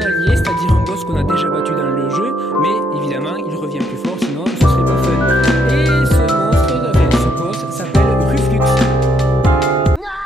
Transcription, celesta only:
0.05 0.47 G6 medium
0.47 1.31 B5 medium
1.30 2.15 E6 loud
2.13 2.55 D6 medium
2.55 4.17 C6 medium
4.65 5.23 D6 medium
5.21 5.28 F#6 medium
5.30 5.90 G6 loud
5.89 6.07 F6 loud
6.29 7.14 E6 loud
7.13 7.74 D6 medium

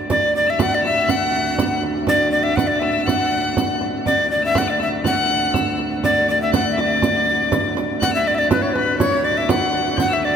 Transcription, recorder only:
0.11 0.33 D5 medium
0.36 0.51 D5 medium
0.50 0.64 E5 medium
0.62 0.76 F#5 loud
0.75 0.86 D5 medium
0.86 1.12 E5 loud
1.11 1.84 F#5 loud
2.09 2.31 D5 loud
2.31 2.45 D5 medium
2.43 2.57 E5 loud
2.56 2.69 F#5 loud
2.67 2.81 D5 medium
2.79 3.04 E5 medium
3.05 3.76 F#5 loud
4.06 4.29 D5 medium
4.31 4.43 D5 medium
4.45 4.60 E5 loud
4.58 4.72 F#5 medium
4.70 4.82 D5 medium
4.82 4.88 E5 medium
5.07 5.76 F#5 loud
6.04 6.27 D5 medium
6.30 6.41 D5 medium
6.42 6.53 E5 medium
6.54 6.71 F#5 medium
6.71 6.81 E5 medium
6.80 7.78 D5 medium
8.03 8.14 F#5 loud
8.15 8.29 E5 medium
8.28 8.36 D5 medium
8.35 8.40 E5 medium
8.39 8.51 D5 loud
8.51 8.64 B4 medium
8.62 8.75 C#5 medium
8.73 8.99 B4 medium
8.99 9.26 C#5 loud
9.25 9.39 D5 medium
9.37 9.51 E5 medium
9.50 9.99 F#5 loud
10.00 10.15 F#5 loud
10.13 10.26 E5 medium
10.25 10.36 D5 medium

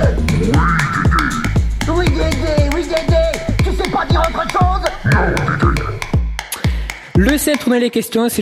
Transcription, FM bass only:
0.00 0.11 G#1 medium
0.17 0.25 D#2 medium
0.29 0.48 F#1 loud
1.45 1.76 G#1 loud
1.81 2.14 G#1 medium
2.21 2.29 D#2 medium
2.32 2.51 F#1 medium
3.48 3.56 G#1 loud

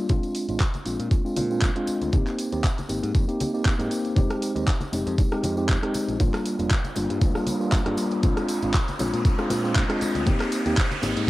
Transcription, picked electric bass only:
0.10 0.19 A#1 medium
0.48 0.57 G#1 medium
0.86 0.96 A#1 medium
1.00 1.08 A#2 loud
1.37 1.69 A#2 medium
1.88 muted picked electric bass stroke soft
2.02 2.10 D2 medium
2.13 2.23 G#1 medium
2.53 2.61 D#2 loud
2.89 2.99 G#1 medium
3.03 3.11 G#2 loud
3.15 3.24 F2 medium
3.79 3.87 G#2 loud
4.17 4.26 F1 medium
4.56 4.64 D#2 loud
4.92 5.02 F1 medium
5.06 5.15 F2 loud
5.43 5.76 F2 medium
5.94 muted picked electric bass stroke soft
6.08 6.16 A#1 medium
6.20 6.30 G1 medium
6.59 6.67 F1 loud
6.96 7.06 G1 medium
7.10 7.18 G2 loud
7.22 7.31 D2 loud
7.87 7.94 G2 loud
8.23 8.33 A#1 medium
8.63 8.71 G#1 loud
9.00 9.09 A#1 medium
9.14 9.22 A#2 loud
9.51 9.83 A#2 loud
10.02 muted picked electric bass stroke soft
10.15 10.23 D2 medium
10.27 10.36 G#1 medium
10.66 10.74 D#2 loud
11.03 11.13 G#1 medium
11.17 11.25 G#2 loud

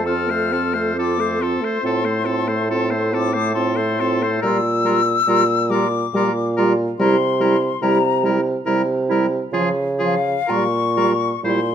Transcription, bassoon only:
0.00 1.54 F2 soft
1.84 4.39 A2 soft
4.43 5.17 A#2 medium
5.27 6.04 A#2 medium
6.14 6.90 A#2 medium
7.00 7.72 C3 medium
7.82 8.57 C3 medium
8.67 9.43 C3 medium
9.53 10.38 C#3 medium
10.50 11.32 A#2 medium
11.44 11.74 A#2 medium

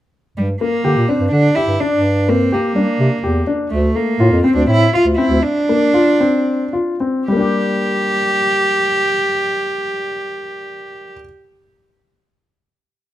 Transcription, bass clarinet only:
0.37 0.56 G2 medium
0.85 0.94 D3 medium
0.97 1.06 A#2 medium
1.20 1.30 G2 medium
1.31 1.51 D3 medium
1.68 1.77 G2 medium
1.93 2.59 G2 medium
2.75 2.85 G3 medium
2.99 3.09 C3 medium
3.23 3.42 E2 medium
3.72 3.91 D2 medium
4.20 4.29 A2 medium
4.32 4.41 F2 medium
4.55 4.65 D2 medium
4.67 4.87 A2 medium
5.05 5.15 D2 medium
5.30 5.40 D2 medium

